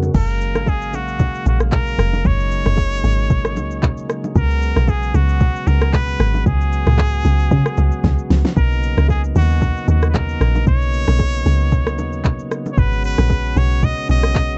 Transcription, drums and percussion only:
0.03 low bongo medium
0.03 shaker soft
0.14 kick loud
0.14 crash loud
0.14 low conga medium
0.14 shaker medium
0.30 shaker medium
0.41 shaker loud
0.55 cross-stick medium
0.55 low bongo medium
0.55 shaker medium
0.66 kick medium
0.66 high bongo medium
0.66 shaker medium
0.82 shaker medium
0.93 high bongo medium
0.93 low bongo medium
0.93 shaker loud
1.08 shaker medium
1.19 kick loud
1.19 low conga medium
1.19 shaker medium
1.35 shaker medium
1.46 low bongo medium
1.46 shaker medium
1.60 cross-stick loud
1.60 shaker medium
1.72 kick medium
1.72 clap loud
1.72 high bongo medium
1.72 low conga medium
1.72 shaker medium
1.87 shaker medium
1.99 cross-stick loud
1.99 shaker medium
2.13 low bongo medium
2.13 shaker medium
2.25 kick loud
2.25 low conga medium
2.25 shaker medium
2.40 shaker medium
2.52 shaker loud
2.66 cross-stick medium
2.66 low bongo medium
2.66 shaker medium
2.77 kick loud
2.77 high bongo medium
2.77 shaker medium
2.92 shaker medium
3.04 high bongo medium
3.04 low bongo medium
3.04 shaker loud
3.19 shaker medium
3.30 kick loud
3.30 low conga medium
3.30 shaker medium
3.45 cross-stick loud
3.45 shaker medium
3.57 low bongo medium
3.57 shaker medium
3.71 shaker medium
3.83 kick medium
3.83 clap loud
3.83 high bongo medium
3.83 low conga medium
3.83 shaker medium
3.97 shaker medium
4.10 cross-stick loud
4.10 shaker medium
4.24 low bongo medium
4.24 shaker soft
4.35 kick loud
4.35 low conga medium
4.35 shaker medium
4.51 shaker medium
4.62 shaker loud
4.76 cross-stick medium
4.76 low bongo medium
4.76 shaker medium
4.88 kick medium
4.88 high bongo medium
4.88 shaker medium
5.03 shaker medium
5.14 high bongo medium
5.14 low bongo medium
5.14 shaker loud
5.29 shaker medium
5.40 kick loud
5.40 low conga medium
5.40 shaker medium
5.56 shaker medium
5.67 low bongo medium
5.67 shaker medium
5.81 cross-stick loud
5.81 shaker medium
5.93 kick medium
5.93 clap loud
5.93 high bongo medium
5.93 low conga medium
5.93 shaker medium
6.08 shaker medium
6.20 cross-stick loud
6.20 shaker medium
6.34 low bongo medium
6.34 shaker medium
6.46 kick loud
6.46 low conga medium
6.46 shaker medium
6.61 shaker medium
6.73 shaker loud
6.87 cross-stick medium
6.87 mid tom medium
6.87 low bongo medium
6.87 shaker medium
6.98 kick loud
6.98 clap medium
6.98 high bongo medium
6.98 shaker medium
7.13 shaker medium
7.25 high bongo medium
7.25 low bongo medium
7.25 shaker loud
7.40 shaker medium
7.51 kick loud
7.51 low conga medium
7.51 shaker medium
7.66 cross-stick loud
7.66 shaker medium
7.77 low bongo medium
7.77 shaker medium
7.92 shaker medium
8.04 kick loud
8.04 snare medium
8.04 high bongo medium
8.04 low conga medium
8.04 shaker medium
8.19 shaker medium
8.30 snare loud
8.30 open hi-hat medium
8.30 shaker medium
8.45 snare loud
8.45 low bongo medium
8.45 shaker medium
8.57 kick loud
8.57 low conga medium
8.57 shaker medium
8.72 shaker medium
8.83 shaker loud
8.97 cross-stick medium
8.97 low bongo medium
8.97 shaker medium
9.08 kick medium
9.08 high bongo medium
9.08 shaker medium
9.24 shaker medium
9.36 high bongo medium
9.36 low bongo medium
9.36 shaker loud
9.50 shaker medium
9.61 kick loud
9.61 low conga medium
9.61 shaker medium
9.77 shaker medium
9.88 low bongo medium
9.88 shaker medium
10.02 cross-stick loud
10.02 shaker medium
10.14 kick loud
10.14 clap loud
10.14 high bongo medium
10.14 low conga medium
10.14 shaker medium
10.29 shaker medium
10.41 cross-stick loud
10.41 shaker medium
10.55 low bongo medium
10.55 shaker medium
10.67 kick loud
10.67 low conga medium
10.67 shaker medium
10.82 shaker medium
10.93 shaker loud
11.08 cross-stick medium
11.08 low bongo medium
11.08 shaker medium
11.19 kick loud
11.19 high bongo medium
11.19 shaker medium
11.34 shaker medium
11.46 high bongo medium
11.46 low bongo medium
11.46 shaker loud
11.60 shaker medium
11.72 kick loud
11.72 low conga medium
11.72 shaker medium
11.87 cross-stick loud
11.87 shaker medium
11.98 low bongo medium
11.98 shaker medium
12.13 shaker medium
12.25 kick medium
12.25 clap loud
12.25 high bongo medium
12.25 low conga medium
12.25 shaker medium
12.39 shaker medium
12.51 cross-stick loud
12.51 shaker medium
12.66 low bongo medium
12.66 shaker soft
12.77 kick loud
12.77 low conga medium
12.77 shaker medium
12.92 shaker medium
13.04 shaker loud
13.18 cross-stick medium
13.18 low bongo medium
13.18 shaker medium
13.29 kick medium
13.29 high bongo medium
13.29 shaker medium
13.45 shaker medium
13.56 high bongo medium
13.56 low bongo medium
13.56 shaker loud
13.71 shaker medium
13.82 kick loud
13.82 low conga medium
13.82 shaker medium
13.98 shaker medium
14.09 low bongo medium
14.09 shaker medium
14.23 cross-stick loud
14.23 shaker medium
14.35 kick loud
14.35 clap medium
14.35 high bongo medium
14.35 low conga medium
14.35 shaker medium
14.50 shaker medium

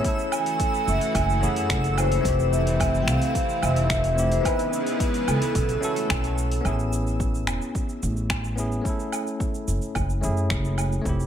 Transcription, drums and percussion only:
0.04 kick loud
0.04 open hi-hat medium
0.04 cabasa soft
0.19 cabasa soft
0.32 cabasa medium
0.32 low woodblock medium
0.46 open hi-hat soft
0.46 cabasa soft
0.60 kick loud
0.60 open hi-hat medium
0.60 cabasa soft
0.74 cabasa soft
0.88 cabasa medium
1.01 open hi-hat soft
1.01 cabasa soft
1.15 kick loud
1.15 open hi-hat medium
1.15 cabasa soft
1.15 low woodblock medium
1.30 cabasa soft
1.43 cabasa medium
1.56 open hi-hat soft
1.56 cabasa soft
1.70 finger snap medium
1.70 kick loud
1.70 open hi-hat medium
1.70 cabasa soft
1.84 open hi-hat soft
1.84 cabasa soft
1.98 cabasa medium
1.98 low woodblock medium
2.12 open hi-hat soft
2.12 cabasa soft
2.25 kick loud
2.25 open hi-hat medium
2.25 cabasa soft
2.40 cabasa soft
2.53 cabasa medium
2.67 open hi-hat soft
2.67 cabasa soft
2.80 kick loud
2.80 open hi-hat medium
2.80 cabasa soft
2.80 low woodblock medium
2.95 cabasa soft
3.08 finger snap medium
3.08 cabasa medium
3.22 open hi-hat soft
3.22 cabasa soft
3.35 kick medium
3.35 open hi-hat medium
3.35 cabasa soft
3.49 cabasa soft
3.63 cabasa medium
3.63 low woodblock medium
3.76 open hi-hat soft
3.76 cabasa soft
3.90 finger snap medium
3.90 kick loud
3.90 open hi-hat medium
3.90 cabasa soft
4.04 open hi-hat soft
4.04 cabasa soft
4.18 cabasa medium
4.32 open hi-hat soft
4.32 cabasa soft
4.45 kick loud
4.45 open hi-hat medium
4.45 cabasa soft
4.45 low woodblock medium
4.59 open hi-hat soft
4.59 cabasa soft
4.73 cabasa medium
4.87 open hi-hat soft
4.87 cabasa soft
5.00 kick loud
5.00 open hi-hat medium
5.00 cabasa soft
5.14 open hi-hat soft
5.14 cabasa soft
5.28 cabasa medium
5.28 low woodblock medium
5.42 open hi-hat soft
5.42 cabasa soft
5.55 kick loud
5.55 open hi-hat medium
5.55 cabasa soft
5.69 open hi-hat soft
5.69 cabasa soft
5.83 cabasa medium
5.96 open hi-hat soft
5.96 cabasa soft
6.10 finger snap medium
6.10 kick loud
6.10 open hi-hat medium
6.10 cabasa soft
6.10 low woodblock medium
6.24 open hi-hat soft
6.24 cabasa soft
6.38 cabasa medium
6.51 open hi-hat soft
6.51 cabasa soft
6.65 kick medium
6.65 cabasa soft
6.65 low woodblock medium
6.79 cabasa soft
6.93 cabasa medium
7.07 cabasa soft
7.20 kick loud
7.20 cabasa soft
7.35 cabasa soft
7.47 finger snap medium
7.47 cabasa medium
7.47 low woodblock medium
7.62 cabasa soft
7.75 kick medium
7.75 cabasa soft
7.89 cabasa soft
8.03 cabasa medium
8.17 cabasa soft
8.30 finger snap medium
8.30 kick loud
8.30 cabasa soft
8.30 low woodblock medium
8.44 cabasa soft
8.58 cabasa medium
8.72 cabasa soft
8.85 kick loud
8.85 cabasa soft
9.00 cabasa soft
9.12 cabasa medium
9.12 low woodblock medium
9.27 cabasa soft
9.40 kick loud
9.40 cabasa soft
9.54 cabasa soft
9.68 cabasa medium
9.82 cabasa soft
9.95 kick loud
9.95 cabasa soft
9.95 low woodblock medium
10.10 cabasa soft
10.23 cabasa medium
10.37 cabasa soft
10.50 finger snap medium
10.50 kick loud
10.50 cabasa soft
10.65 cabasa soft
10.78 cabasa medium
10.78 low woodblock medium
10.92 cabasa soft
11.05 kick loud
11.05 cabasa soft
11.20 cabasa soft

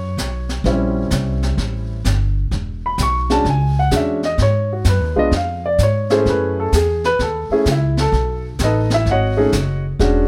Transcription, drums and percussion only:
0.18 kick soft
0.18 snare medium
0.18 hi-hat pedal soft
0.49 snare soft
0.64 brush sweep soft
0.64 kick soft
0.64 snare soft
1.11 kick soft
1.11 snare medium
1.11 hi-hat pedal medium
1.43 snare soft
1.58 brush sweep soft
1.58 kick soft
1.58 snare soft
2.05 kick soft
2.05 snare medium
2.05 hi-hat pedal medium
2.52 brush sweep soft
2.52 kick soft
2.52 snare soft
2.98 kick soft
2.98 snare medium
2.98 hi-hat pedal medium
3.30 snare soft
3.45 brush sweep soft
3.45 kick soft
3.45 snare soft
3.91 kick soft
3.91 snare medium
3.91 hi-hat pedal medium
4.23 snare soft
4.38 brush sweep soft
4.38 kick soft
4.38 snare soft
4.84 kick soft
4.84 snare medium
4.84 hi-hat pedal soft
5.32 brush sweep soft
5.32 kick soft
5.32 snare soft
5.78 kick soft
5.78 snare medium
5.78 hi-hat pedal medium
6.10 snare soft
6.26 brush sweep soft
6.26 kick soft
6.26 snare soft
6.73 kick soft
6.73 snare medium
6.73 hi-hat pedal medium
7.04 snare soft
7.19 brush sweep soft
7.19 kick soft
7.19 snare soft
7.65 kick soft
7.65 snare medium
7.65 hi-hat pedal soft
7.97 snare soft
8.13 brush sweep soft
8.13 kick soft
8.13 snare soft
8.59 kick soft
8.59 snare medium
8.59 hi-hat pedal soft
8.90 snare medium
9.06 brush sweep soft
9.06 kick soft
9.06 snare soft
9.52 kick soft
9.52 snare medium
9.52 hi-hat pedal medium
9.99 brush sweep soft
9.99 kick soft
9.99 snare soft

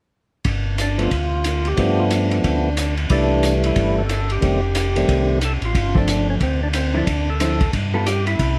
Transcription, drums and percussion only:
0.45 kick soft
0.45 ride soft
0.78 hi-hat pedal soft
0.78 ride soft
0.99 ride soft
1.11 kick soft
1.11 ride soft
1.44 hi-hat pedal soft
1.44 ride soft
1.65 ride soft
1.77 kick soft
1.77 ride soft
2.10 hi-hat pedal soft
2.10 ride soft
2.31 ride soft
2.44 kick soft
2.44 ride soft
2.77 hi-hat pedal soft
2.77 ride soft
2.97 ride soft
3.10 kick soft
3.10 ride medium
3.43 hi-hat pedal soft
3.43 ride soft
3.64 ride soft
3.76 kick soft
3.76 ride soft
4.09 hi-hat pedal soft
4.09 ride soft
4.30 ride soft
4.42 kick soft
4.42 ride soft
4.75 hi-hat pedal soft
4.75 ride medium
4.96 ride soft
5.09 kick soft
5.09 ride soft
5.41 hi-hat pedal soft
5.41 ride soft
5.62 ride soft
5.75 kick soft
5.75 ride soft
5.95 kick soft
6.08 hi-hat pedal soft
6.08 ride soft
6.40 kick soft
6.40 ride soft
6.73 hi-hat pedal soft
6.73 ride medium
7.07 kick soft
7.07 ride soft
7.40 hi-hat pedal soft
7.40 ride soft
7.61 kick soft
7.61 ride soft
7.73 kick soft
7.73 ride soft
8.06 hi-hat pedal soft
8.06 ride soft
8.27 ride soft
8.39 kick soft
8.39 ride soft

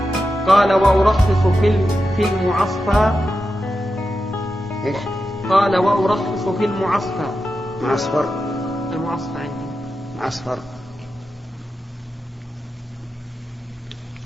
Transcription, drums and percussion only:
0.13 cross-stick medium
0.13 closed hi-hat medium
0.49 closed hi-hat soft
0.84 closed hi-hat medium
1.19 kick medium
1.19 closed hi-hat medium
1.54 closed hi-hat soft
1.89 closed hi-hat medium
2.23 cross-stick medium
2.23 closed hi-hat medium
2.58 closed hi-hat soft
2.93 kick medium
2.93 closed hi-hat medium

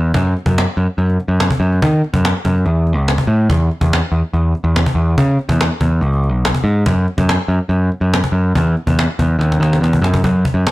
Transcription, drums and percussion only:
0.14 cajon bass loud
0.37 cajon slap soft
0.46 cajon bass medium
0.58 cajon slap loud
0.78 cajon slap soft
0.99 cajon slap soft
1.10 cajon slap soft
1.20 cajon slap soft
1.40 cajon slap loud
1.51 cajon bass medium
1.62 cajon slap soft
1.73 cajon slap soft
1.82 cajon bass loud
2.04 cajon slap soft
2.14 cajon bass medium
2.14 cajon slap soft
2.25 cajon slap loud
2.45 cajon bass medium
2.56 cajon slap soft
2.66 cajon slap soft
2.87 cajon slap soft
3.08 cajon slap loud
3.18 cajon bass medium
3.29 cajon slap soft
3.50 cajon bass loud
3.71 cajon slap soft
3.81 cajon bass medium
3.93 cajon slap loud
4.13 cajon slap soft
4.34 cajon slap soft
4.55 cajon slap soft
4.76 cajon slap loud
4.86 cajon bass medium
4.97 cajon slap soft
5.18 cajon bass loud
5.39 cajon slap soft
5.49 cajon bass medium
5.61 cajon slap loud
5.81 cajon bass medium
6.02 cajon slap soft
6.13 cajon slap soft
6.24 cajon slap soft
6.45 cajon slap loud
6.55 cajon bass medium
6.66 cajon slap soft
6.86 cajon bass loud
7.08 cajon slap soft
7.18 cajon bass medium
7.18 cajon slap soft
7.29 cajon slap loud
7.50 cajon slap soft
7.71 cajon slap soft
7.92 cajon slap soft
8.14 cajon slap loud
8.24 cajon bass medium
8.24 cajon slap soft
8.35 cajon slap soft
8.55 cajon bass loud
8.77 cajon slap soft
8.87 cajon bass medium
8.99 cajon slap loud
9.19 cajon bass medium
9.41 cajon slap medium
9.52 cajon slap medium
9.63 cajon slap medium
9.73 cajon slap medium
9.83 cajon slap soft
9.83 cajon slap medium
9.93 cajon bass medium
10.04 cajon slap medium
10.14 cajon bass medium
10.24 cajon bass medium
10.45 cajon bass medium
10.67 cajon slap medium

